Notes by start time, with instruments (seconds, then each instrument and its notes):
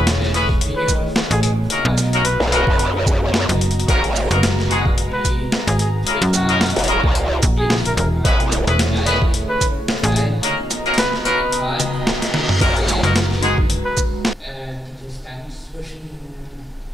Already playing: fm bass E1, analog synth pad A3 E4 G#4 C#5
0.07 snare, closed hi-hat
0.22 snare
0.34 horn section B3 C#4 E4 G#4 B4, snare, closed hi-hat
0.49 kick
0.61 closed hi-hat
0.76 trumpet B4
0.88 kick, closed hi-hat, shaker
1.16 snare
1.31 fm bass A1, trumpet G#4, closed hi-hat
1.43 trumpet G#4, closed hi-hat
1.70 horn section A#3 C#4 D#4 F#4 A#4, analog synth pad B3 F#4 D#5 A#5, closed hi-hat
1.85 fm bass B1
1.98 snare, closed hi-hat, shaker
2.13 horn section A#3 C#4 D#4 F#4 A#4, closed hi-hat
2.24 trumpet B4, closed hi-hat
2.40 wobble bass B1, snare
2.52 horn section A#3 C#4 D#4 F#4 A#4, trumpet B4, closed hi-hat
2.67 wobble bass F#2, kick
2.79 closed hi-hat
3.06 kick, shaker
3.34 snare
3.49 fm bass F#1, closed hi-hat
3.61 closed hi-hat
3.71 closed hi-hat
3.80 closed hi-hat
3.88 wobble bass G#1, analog synth pad G#3 B4, horn section A#3 B3 D#4 F#4 A#4, kick, closed hi-hat
4.04 closed hi-hat
4.16 snare, shaker
4.31 fm bass F#1, horn section A#3 B3 D#4 F#4 A#4, closed hi-hat
4.43 snare, closed hi-hat
4.59 snare
4.70 horn section G#3 B3 D#4 F#4 G#4, snare, closed hi-hat
4.86 kick
4.98 closed hi-hat
5.13 trumpet B4
5.25 kick, closed hi-hat, shaker
5.52 snare
5.67 fm bass G#1, trumpet G#4, closed hi-hat
5.79 trumpet G#4, closed hi-hat
6.06 horn section A#3 C#4 E4 G#4 A#4, analog synth pad E4 F#4, closed hi-hat
6.22 fm bass F#2, closed hi-hat
6.34 trumpet F#4, snare, closed hi-hat, shaker
6.49 horn section A#3 C#4 E4 G#4 A#4, closed hi-hat
6.61 snare, closed hi-hat
6.66 closed hi-hat
6.70 closed hi-hat
6.76 wobble bass F#1, snare, closed hi-hat
6.79 closed hi-hat
6.84 closed hi-hat
6.88 horn section A#3 C#4 E4 G#4 A#4, closed hi-hat
7.04 wobble bass C#2, kick
7.15 closed hi-hat
7.43 fm bass A#1, kick, closed hi-hat, shaker
7.59 trumpet G#4
7.70 snare
7.86 trumpet A#4, closed hi-hat
7.97 fm bass E1, trumpet A#4, closed hi-hat
8.24 wobble bass A1, analog synth pad A3 G#4 C#5, horn section B3 C#4 E4 G#4 B4, kick, closed hi-hat
8.40 closed hi-hat
8.52 snare, closed hi-hat, shaker
8.67 fm bass E1, horn section B3 C#4 E4 G#4 B4, closed hi-hat
8.79 snare, closed hi-hat
8.94 snare
9.06 horn section B3 C#4 E4 G#4 B4, closed hi-hat
9.14 snare
9.22 kick
9.34 closed hi-hat
9.49 trumpet B4
9.61 kick, closed hi-hat, shaker
9.88 snare
10.03 fm bass A1, trumpet G#4, closed hi-hat
10.16 trumpet G#4, closed hi-hat
10.43 horn section A#3 C#4 D#4 F#4 A#4, analog synth pad B3 F#4 D#5 A#5, closed hi-hat
10.71 snare, closed hi-hat, shaker
10.85 horn section A#3 C#4 D#4 F#4 A#4, closed hi-hat
10.94 trumpet B4, closed hi-hat
10.98 snare, closed hi-hat
11.03 closed hi-hat
11.13 snare
11.25 horn section A#3 C#4 D#4 F#4 A#4, trumpet B4, snare, closed hi-hat
11.52 closed hi-hat, reverse cymbal
11.80 closed hi-hat, high tom, shaker
12.07 snare
12.22 snare, closed hi-hat
12.34 snare
12.49 mid tom
12.60 wobble bass G#1, analog synth pad G#3 B4, horn section A#3 B3 D#4 F#4 A#4, kick, closed hi-hat, crash
12.76 closed hi-hat
12.88 snare, closed hi-hat, shaker
13.03 fm bass F#1, horn section A#3 B3 D#4 F#4 A#4, closed hi-hat
13.16 snare, closed hi-hat
13.31 snare
13.42 horn section G#3 B3 D#4 F#4 G#4, snare, closed hi-hat
13.58 kick
13.70 closed hi-hat
13.85 trumpet B4
13.97 kick, closed hi-hat, shaker
14.25 snare